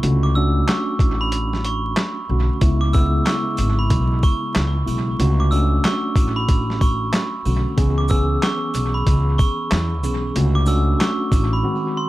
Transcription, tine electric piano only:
0.03 0.33 D3 medium
0.03 0.33 A3 medium
0.03 0.34 C#4 medium
0.03 0.34 F#4 loud
0.36 2.18 A3 medium
0.36 2.18 C#4 medium
0.36 2.18 D4 medium
0.36 2.18 F#4 loud
2.29 2.59 D3 medium
2.29 2.60 A3 medium
2.29 2.60 C#4 medium
2.29 2.60 F#4 medium
2.61 2.91 C#3 medium
2.61 2.92 G#3 medium
2.61 2.92 B3 medium
2.61 2.92 E4 loud
2.93 4.75 C#3 medium
2.93 4.75 G#3 medium
2.93 4.76 B3 medium
2.93 4.76 E4 loud
4.85 5.16 C#3 medium
4.85 5.17 G#3 medium
4.85 5.17 B3 medium
4.85 5.17 E4 medium
5.19 5.49 D3 medium
5.19 5.50 A3 medium
5.19 5.50 C#4 medium
5.19 5.50 F#4 loud
5.52 7.34 A3 medium
5.52 7.34 C#4 medium
5.52 7.34 D4 medium
5.52 7.35 F#4 loud
7.45 7.76 D3 medium
7.45 7.76 A3 medium
7.45 7.76 C#4 medium
7.45 7.76 F#4 medium
7.76 8.07 E3 medium
7.76 8.07 B3 medium
7.76 8.07 C#4 medium
7.76 8.08 G#4 loud
8.09 9.91 E3 medium
8.09 9.92 B3 medium
8.09 9.92 C#4 medium
8.09 9.92 G#4 loud
10.03 10.33 E3 medium
10.03 10.33 B3 medium
10.03 10.34 C#4 medium
10.03 10.34 G#4 medium
10.36 10.66 D3 medium
10.36 10.66 A3 medium
10.36 10.66 C#4 medium
10.36 10.67 F#4 loud
10.66 11.64 A3 medium
10.66 11.64 C#4 medium
10.66 11.64 D4 medium
10.66 11.63 F#4 loud
11.63 12.08 D#3 medium
11.63 12.08 G#3 medium
11.63 12.08 C4 medium
11.63 12.08 F#4 loud

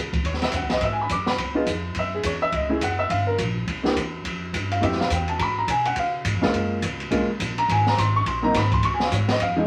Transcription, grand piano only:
0.26 0.42 C#5 medium
0.43 0.53 E5 medium
0.56 0.71 F#5 medium
0.71 0.81 D#5 medium
0.84 0.92 E5 medium
0.93 1.01 G#5 medium
1.02 1.10 B5 medium
1.12 1.28 D6 loud
1.28 1.54 B5 medium
1.54 1.65 B3 medium
1.54 1.65 D#4 medium
1.54 1.66 F4 medium
1.54 1.66 G#4 medium
1.99 2.14 E5 medium
2.15 2.25 G#4 medium
2.26 2.42 C#5 medium
2.42 2.53 E5 loud
2.54 2.80 D#5 medium
2.69 2.80 A3 medium
2.69 2.80 C#4 medium
2.69 2.80 E4 medium
2.69 2.80 G#4 medium
2.83 2.99 F#5 loud
2.99 3.10 E5 loud
3.11 3.27 F5 medium
3.27 3.34 A#4 medium
3.83 3.94 A#3 medium
3.83 3.94 D4 medium
3.83 3.95 E4 medium
3.83 3.95 G4 medium
4.72 4.82 F5 medium
4.81 4.97 A3 medium
4.81 4.97 C4 medium
4.81 4.98 E4 medium
4.81 4.98 G4 medium
4.81 4.99 E5 medium
5.00 5.11 F5 medium
5.12 5.28 G5 medium
5.29 5.39 A5 loud
5.38 5.40 A#5 medium
5.42 5.58 B5 loud
5.58 5.68 A#5 medium
5.70 5.86 G#5 medium
5.86 5.96 F#5 loud
5.99 6.80 F5 medium
6.41 6.79 G#3 medium
6.41 6.80 A#3 medium
6.41 6.80 C#4 medium
6.41 6.80 F4 medium
7.10 7.26 G#3 medium
7.10 7.27 A#3 medium
7.10 7.27 C#4 medium
7.10 7.27 F4 medium
7.58 7.69 A#5 loud
7.72 7.87 G#5 medium
7.88 7.98 A#5 loud
7.99 8.15 C6 loud
8.16 8.26 C#6 loud
8.28 8.43 C6 medium
8.43 8.53 F#3 medium
8.43 8.53 A#3 medium
8.43 8.53 C4 medium
8.43 8.54 D#4 medium
8.43 8.54 A#5 loud
8.57 8.72 B5 medium
8.74 8.83 C6 loud
8.85 8.93 C#6 loud
8.94 9.02 G#5 medium
9.04 9.12 F5 medium
9.13 9.29 C#5 medium
9.30 9.40 D#5 medium
9.42 9.58 F5 medium
9.56 9.67 F3 medium
9.56 9.67 G#3 medium
9.56 9.67 C4 medium
9.56 9.67 D#4 medium
9.56 9.67 G#4 medium

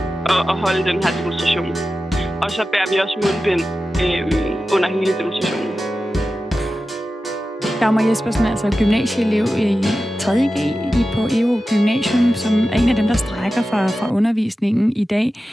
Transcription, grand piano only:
0.00 0.20 F#4 medium
0.00 0.20 G#4 medium
0.00 0.21 D5 medium
0.29 0.57 F#4 medium
0.29 0.57 G#4 medium
0.29 0.57 E5 medium
0.66 0.93 F#4 medium
0.66 0.94 G#4 medium
0.66 0.94 D5 medium
1.02 1.30 F#4 medium
1.02 1.30 G#4 medium
1.02 1.30 D5 medium
1.38 1.66 F#4 medium
1.38 1.66 G#4 medium
1.38 1.67 D5 medium
1.75 2.03 F#4 medium
1.75 2.03 G#4 medium
1.75 2.03 D5 medium
2.12 2.40 F#4 medium
2.12 2.40 G#4 medium
2.12 2.40 D5 medium
2.49 2.76 F#4 soft
2.49 2.77 G#4 soft
2.49 2.77 D5 medium
2.85 3.13 F#4 medium
2.85 3.13 G#4 soft
2.85 3.14 D5 medium
3.21 3.49 F#4 medium
3.21 3.50 G#4 medium
3.21 3.50 D5 medium
3.58 3.86 F#4 medium
3.58 3.86 G#4 medium
3.58 3.86 D5 medium
3.94 4.23 F#4 medium
3.94 4.23 G#4 medium
3.94 4.23 D5 medium
4.32 4.60 F#4 medium
4.32 4.60 B4 medium
4.32 4.60 D5 medium
4.68 4.96 F#4 medium
4.68 4.97 B4 medium
4.68 4.97 D5 medium
5.05 5.33 F#4 medium
5.05 5.33 B4 medium
5.05 5.33 D5 medium
5.42 5.70 F#4 medium
5.42 5.70 B4 medium
5.42 5.70 D5 medium
5.78 6.06 F#4 medium
5.78 6.06 B4 medium
5.78 6.06 C#5 medium
6.15 6.43 F#4 medium
6.15 6.43 B4 medium
6.15 6.43 D5 medium
6.52 6.80 F4 medium
6.52 6.80 B4 medium
6.52 6.80 D5 medium
6.88 7.16 F4 soft
6.88 7.16 B4 soft
6.88 7.17 D5 medium
7.24 7.52 F4 medium
7.24 7.53 B4 medium
7.24 7.53 D5 medium
7.62 7.90 F4 medium
7.62 7.90 B4 medium
7.62 7.90 D5 medium
7.98 8.26 F4 medium
7.98 8.27 B4 medium
7.98 8.27 D5 medium
7.98 8.16 B5 soft
8.18 8.35 G#5 medium
8.35 8.63 F4 medium
8.35 8.64 B4 medium
8.35 8.64 D5 medium
8.35 8.70 F5 medium
8.72 9.00 G#4 medium
8.72 9.00 A4 soft
8.72 9.00 E5 medium
9.09 9.37 G#4 soft
9.09 9.37 A4 soft
9.09 9.37 E5 medium
9.45 9.73 G#4 soft
9.45 9.74 A4 soft
9.45 9.74 E5 medium
9.82 10.10 G#4 medium
9.82 10.10 A4 soft
9.82 10.10 E5 medium
10.18 10.47 G#4 medium
10.18 10.47 A4 soft
10.18 10.47 E5 medium
10.55 10.83 G#4 soft
10.55 10.83 A4 soft
10.55 10.84 E5 medium
10.92 11.20 G#4 medium
10.92 11.20 A4 soft
10.92 11.21 E5 medium
11.29 11.57 G#4 soft
11.29 11.57 A4 soft
11.29 11.58 E5 soft
11.66 11.94 G#4 medium
11.66 11.94 A4 soft
11.66 11.94 E5 medium
12.02 12.31 G#4 medium
12.02 12.31 A4 soft
12.02 12.31 E5 medium
12.40 12.68 G#4 medium
12.40 12.68 A4 soft
12.40 12.69 E5 medium
12.76 13.05 G#4 medium
12.76 13.05 A4 soft
12.76 13.05 C#5 medium
13.14 13.42 D#4 medium
13.14 13.42 A4 soft
13.14 13.42 C#5 medium
13.50 13.79 D#4 soft
13.50 13.79 A4 soft
13.50 13.79 C#5 medium
13.88 14.10 D#4 medium
13.88 14.10 A4 soft
13.88 14.10 C#5 medium

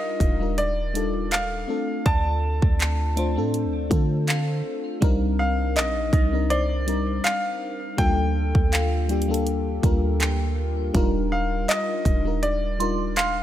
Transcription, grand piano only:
0.00 0.60 D#5 medium
0.58 1.34 D5 medium
1.32 2.08 F5 loud
2.06 4.61 A5 loud
5.39 5.77 F5 medium
5.76 6.53 D#5 medium
6.50 7.26 D5 medium
7.24 8.00 F5 loud
7.98 10.54 G5 loud
11.32 11.70 F5 medium
11.69 12.45 D#5 medium
12.43 13.19 D5 medium
13.17 13.43 F5 loud

